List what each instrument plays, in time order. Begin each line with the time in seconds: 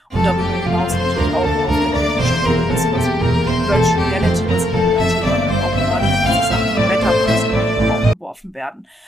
0.10 cello section F2, harpsichord C4 F4, violin section A4
0.15 double bass section F1, harpsichord F2, viola section A3, violin A4, violin section A5
0.27 viola section C4
0.40 double bass section F1, cello section F2, harpsichord F2, viola section A3, violin section G4 G5, violin G4
0.52 viola section C4
0.65 double bass section F1, cello section F2, harpsichord F2, viola section A3, violin section F4 F5, violin F4
0.79 viola section C4
0.92 double bass section F1, harpsichord F2, cello section F2, viola section A3, violin C5, violin section C5 C6
1.05 viola section C4
1.13 harpsichord A#3 D4 F4, viola section D4
1.17 cello section D2, harpsichord D2, double bass section D2, violin section A#4 A#5, violin A#4
1.31 viola section A#3
1.43 cello section D2, harpsichord D2, double bass section D2, viola section D4, violin A4, violin section A4 A5
1.56 viola section A#3
1.68 cello section D2, harpsichord D2, double bass section D2, viola section D4, violin A#4, violin section A#4 A#5
1.82 viola section A#3
1.94 harpsichord D2, cello section D2, double bass section D2, viola section D4, violin D5, violin section D5 D6
2.07 viola section A#3
2.15 harpsichord A#3 C4 G4
2.19 double bass section E1, harpsichord E2, cello section E2, viola section C4, violin C5, violin section C5 C6
2.32 viola section A#3
2.45 double bass section E1, harpsichord E2, cello section E2, viola section C4, violin A#4, violin section A#4 A#5
2.58 viola section A#3
2.70 double bass section E1, cello section E2, harpsichord E2, viola section C4, violin A4, violin section A4 A5
2.83 viola section A#3
2.96 double bass section E1, cello section E2, harpsichord E2, viola section C4, violin G4, violin section G4 G5
3.08 viola section A#3
3.21 double bass section E1, cello section E2, harpsichord E2, viola section C4, violin A#4, violin section A#4 A#5
3.34 viola section A#3
3.46 double bass section E1, cello section E2, harpsichord E2, viola section C4, violin C5, violin section C5 C6
3.59 viola section A#3
3.72 double bass section E1, cello section E2, harpsichord E2, viola section C4, violin section A4 A5, violin A4
3.85 viola section A#3
3.97 double bass section E1, cello section E2, harpsichord E2, viola section C4, violin section G4 G5, violin G4
4.10 viola section A#3
4.18 harpsichord A3 C4 F4
4.23 double bass section F1, cello section F2, harpsichord F2, viola section C4, violin section C5 C6, violin C5
4.36 viola section A3
4.48 double bass section F1, harpsichord F2, cello section F2, viola section C4, violin A#4, violin section A#4 A#5
4.62 viola section A3
4.74 double bass section F1, cello section F2, harpsichord F2, viola section C4, violin A4, violin section A4 A5
4.86 viola section A3
4.99 double bass section F1, cello section F2, harpsichord F2, viola section C4, violin section E5 E6, violin E5
5.12 viola section A3
5.20 harpsichord A#3 C4 E4
5.24 double bass section G1, cello section G2, harpsichord G2, viola section C4, violin D5, violin section D5 D6
5.37 viola section A#3
5.50 double bass section G1, cello section G2, harpsichord G2, viola section C4, violin C5, violin section C5 C6
5.62 viola section A#3
5.75 double bass section G1, cello section G2, harpsichord G2, viola section C4, violin E5, violin section E5 E6
5.88 viola section A#3
6.00 double bass section G1, cello section G2, harpsichord G2, viola section C4, violin G5, violin section G5 G6
6.13 viola section A#3
6.22 harpsichord A3 C4 F4, violin F5
6.26 double bass section A1, harpsichord A2, cello section A2, viola section C4, violin section F5 F6
6.39 viola section A3
6.51 double bass section A1, cello section A2, harpsichord A2, viola section C4, violin E5, violin section E5 E6
6.64 viola section A3
6.76 double bass section A1, cello section A2, harpsichord A2, viola section C4, violin section D5 D6, violin D5
6.90 viola section A3
7.02 double bass section A1, cello section A2, harpsichord A2, viola section C4, violin C5, violin section C5 C6
7.15 viola section A3
7.27 double bass section A1, cello section A2, harpsichord A2, viola section C4, violin E5, violin section E5 E6
7.40 viola section A3
7.53 double bass section A1, cello section A2, harpsichord A2, viola section C4, violin section D5 D6, violin D5
7.66 viola section A3
7.79 double bass section A1, cello section A2, harpsichord A2, viola section C4
7.92 viola section A3
8.04 double bass section A1, harpsichord A2, cello section A2, viola section C4, violin section D#5 D#6, violin D#5